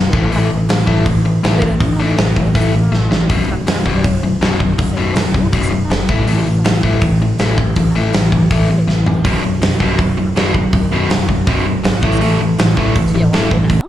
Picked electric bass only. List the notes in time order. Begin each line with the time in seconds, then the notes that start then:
Already playing: B0
0.13 A1
0.33 A1
0.51 A1
0.70 A1
0.87 A1
1.06 A1
1.44 A1
1.62 A1
1.80 A1
1.99 A1
2.18 A1
2.37 A1
2.55 A1
2.92 A1
3.11 A1
3.30 B0
3.48 B0
3.66 B0
3.86 B0
4.05 B0
4.42 B0
4.61 B0
4.79 B0
4.98 B0
5.16 B0
5.35 B0
5.53 B0
5.90 G1
6.09 A1
6.28 A1
6.46 A1
6.65 A1
6.83 A1
7.02 A1
7.41 A1
7.58 A1
7.77 A1
7.96 A1
8.14 A1
8.32 A1
8.51 A1
8.88 A1
9.06 A1
9.25 B0
9.42 B0
9.62 B0
9.80 B0
9.99 B0
10.35 B0
10.55 B0
10.73 B0
10.91 B0
11.11 B0
11.29 B0
11.47 B0
11.85 G#1
12.03 A1
12.21 A1
12.40 A1
12.59 A1
12.77 A1
12.96 A1
13.33 A1
13.51 A1
13.70 A1